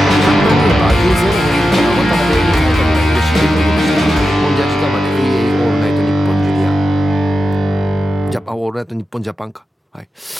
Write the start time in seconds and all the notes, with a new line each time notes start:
Already playing: G2 D3 G3 D4 A4
0.07 G1 G2 D3 G3, snare
0.20 snare
0.28 G1 G2 D3 G3, high tom
0.40 high tom
0.49 G1 G2 D3 G3, mid tom
0.60 mid tom
0.69 A1 G2 D3 G3, floor tom
0.79 floor tom
0.90 A#1 A#2 F3 A#3, kick, open hi-hat
1.10 A#1 A#2 F3 A#3, kick, open hi-hat
1.30 A#1 A#2 F3 A#3, open hi-hat
1.51 A#2 F3 A#3, open hi-hat
1.71 A#1 A#2 F3 A#3, snare, open hi-hat
1.91 A#1 A#2 F3 A#3, open hi-hat
2.12 A#1 A#2 F3 A#3, open hi-hat
2.33 F2 A#2 F3 A#3, kick, open hi-hat
2.53 D#2 D#3 A#3 D#4, kick, open hi-hat
2.74 D#2 D#3 A#3 D#4, kick, open hi-hat
2.94 D#2 D#3 A#3 D#4, open hi-hat
3.15 D#3 A#3 D#4, open hi-hat
3.35 D#2 D#3 A#3 D#4, snare, open hi-hat
3.46 snare
3.56 D#2 D#3 A#3 D#4, open hi-hat
3.76 D#2 D#3 A#3 D#4, snare
3.87 snare
3.97 D#2 D#3 A#3 D#4, snare
4.07 snare
4.16 G1 G2 D3, kick, crash
4.21 G3